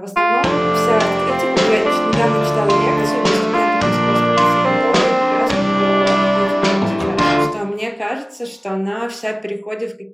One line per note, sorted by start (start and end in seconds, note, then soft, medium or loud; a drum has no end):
0.16 0.42 F4 medium
0.42 1.37 F1 medium
0.42 1.05 F3 medium
0.42 0.98 A3 medium
0.42 0.99 C4 medium
0.42 1.31 D4 medium
0.42 1.01 F4 medium
0.42 1.00 G4 medium
0.42 kick medium
0.42 ride medium
0.72 1.55 A3 medium
0.98 1.27 A3 medium
0.98 1.28 C4 medium
0.98 1.28 F4 medium
0.98 1.26 G4 medium
0.98 ride medium
1.27 1.57 C4 medium
1.27 1.56 C4 soft
1.27 1.57 F4 soft
1.27 1.56 G4 soft
1.55 1.84 A3 medium
1.55 1.85 C4 medium
1.55 1.83 C4 medium
1.55 1.85 F4 medium
1.55 1.83 G4 medium
1.55 snare medium
1.55 ride medium
1.84 2.12 F3 medium
1.84 2.13 C4 soft
1.84 2.11 D4 medium
1.84 2.12 F4 soft
1.84 2.12 G4 soft
2.12 3.06 D2 loud
2.12 2.68 D3 medium
2.12 2.67 F3 medium
2.12 2.68 D4 medium
2.12 2.65 D4 medium
2.12 2.69 F4 medium
2.12 2.69 A4 medium
2.12 kick loud
2.12 ride medium
2.41 3.23 A3 medium
2.67 3.22 F3 medium
2.67 3.24 D4 medium
2.67 3.24 F4 medium
2.67 3.25 A4 medium
2.67 ride medium
2.97 3.55 A3 medium
2.97 4.65 D4 medium
3.23 3.52 F3 medium
3.23 3.81 A3 medium
3.23 3.53 D4 medium
3.23 3.53 F4 medium
3.23 3.52 A4 medium
3.23 snare medium
3.23 ride medium
3.53 3.81 D3 medium
3.53 3.81 D4 soft
3.53 3.81 F4 medium
3.53 3.82 F4 soft
3.53 3.81 A4 soft
3.80 4.75 A#1 medium
3.80 4.37 A#2 medium
3.80 4.37 D3 medium
3.80 4.35 F3 medium
3.80 4.37 A#3 medium
3.80 4.39 D4 medium
3.80 4.67 D4 loud
3.80 4.38 A#4 medium
3.80 kick loud
3.80 ride medium
4.09 4.93 A#3 medium
4.37 4.91 F3 medium
4.37 4.92 A#3 medium
4.37 4.94 D4 medium
4.37 5.50 F4 medium
4.37 4.94 A#4 medium
4.37 ride medium
4.65 4.92 C4 medium
4.65 5.53 D4 medium
4.93 5.49 F3 medium
4.93 5.49 A#3 medium
4.93 5.46 C4 medium
4.93 5.50 D4 medium
4.93 5.50 A#4 medium
4.93 snare medium
4.93 ride medium
5.22 5.50 D3 medium
5.49 6.43 C2 medium
5.49 6.06 C3 medium
5.49 6.05 G3 medium
5.49 6.86 D4 medium
5.49 6.06 D4 medium
5.49 6.06 E4 medium
5.49 6.07 G4 medium
5.49 kick loud
5.49 ride medium
5.78 6.61 G3 medium
6.06 6.61 G3 medium
6.06 6.62 D4 medium
6.06 6.63 E4 medium
6.06 6.64 G4 medium
6.06 ride medium
6.35 7.17 D4 medium
6.62 7.19 G3 medium
6.62 7.18 D4 medium
6.62 7.20 E4 medium
6.62 7.20 G4 medium
6.62 snare medium
6.82 mid tom medium
6.90 7.17 E3 medium
7.00 floor tom loud
7.18 7.45 D2 medium
7.18 7.42 D3 medium
7.18 7.42 F3 medium
7.18 7.41 A3 medium
7.18 7.42 D4 medium
7.18 7.45 F4 medium
7.18 7.43 F4 medium
7.18 7.43 A4 medium
7.18 kick medium
7.18 crash medium